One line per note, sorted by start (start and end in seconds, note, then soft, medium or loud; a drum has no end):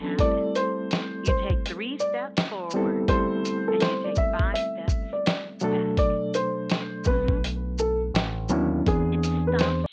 0.00 0.12 F#3 medium
0.00 0.13 B3 medium
0.00 0.13 C#4 medium
0.00 0.13 D4 medium
0.00 0.14 A4 medium
0.00 0.15 A4 medium
0.18 1.29 G3 medium
0.18 1.29 A3 medium
0.18 1.29 C4 medium
0.18 1.30 E4 medium
0.18 1.30 A4 medium
0.18 0.52 D5 loud
0.18 kick loud
0.18 closed hi-hat medium
0.56 1.24 C5 medium
0.56 closed hi-hat soft
0.56 shaker soft
0.91 snare loud
0.91 closed hi-hat medium
1.25 1.60 C5 medium
1.25 kick medium
1.25 shaker medium
1.50 kick loud
1.66 closed hi-hat medium
2.00 2.20 D5 medium
2.00 shaker medium
2.37 snare loud
2.37 closed hi-hat medium
2.70 3.03 G3 medium
2.70 3.03 B3 medium
2.70 shaker soft
2.75 3.03 C4 medium
2.75 3.04 E4 medium
2.75 3.04 A4 loud
3.08 4.18 G3 medium
3.08 4.19 A3 medium
3.08 4.19 C4 medium
3.08 4.19 E4 medium
3.08 4.20 A4 medium
3.08 3.64 C5 loud
3.08 kick loud
3.08 closed hi-hat medium
3.45 closed hi-hat soft
3.45 shaker soft
3.68 3.79 A4 medium
3.80 4.01 C5 medium
3.80 snare loud
3.80 closed hi-hat medium
4.04 4.16 D5 medium
4.15 4.50 E5 medium
4.15 kick loud
4.15 shaker medium
4.39 kick medium
4.54 5.09 E5 medium
4.54 closed hi-hat medium
4.88 kick medium
4.88 shaker medium
5.13 5.45 D5 medium
5.26 snare loud
5.26 closed hi-hat medium
5.60 6.79 B2 medium
5.60 6.79 F#3 medium
5.60 6.79 A3 medium
5.60 6.80 D4 medium
5.60 shaker soft
5.64 6.80 A4 loud
5.97 6.30 D5 loud
5.97 kick loud
5.97 closed hi-hat medium
6.34 7.02 C5 medium
6.34 closed hi-hat soft
6.34 shaker soft
6.70 snare loud
6.70 closed hi-hat medium
7.04 8.10 B1 medium
7.04 7.39 B4 medium
7.04 kick medium
7.04 shaker medium
7.28 kick medium
7.44 closed hi-hat medium
7.78 7.99 A4 medium
7.78 shaker medium
8.14 8.50 A1 loud
8.14 snare loud
8.14 closed hi-hat medium
8.49 8.80 D#2 medium
8.49 8.79 F#3 loud
8.49 8.80 B3 medium
8.49 8.80 C#4 medium
8.49 8.80 D4 medium
8.49 8.81 E4 loud
8.49 shaker soft
8.86 9.86 E2 loud
8.86 9.86 E3 medium
8.86 9.86 B3 medium
8.86 9.86 C4 medium
8.86 9.86 D4 medium
8.86 9.42 G#4 loud
8.86 9.86 G#4 medium
8.86 kick loud
8.86 closed hi-hat medium
9.23 closed hi-hat soft
9.23 shaker soft
9.47 9.58 B4 medium
9.59 9.82 C5 medium
9.59 snare loud
9.59 closed hi-hat medium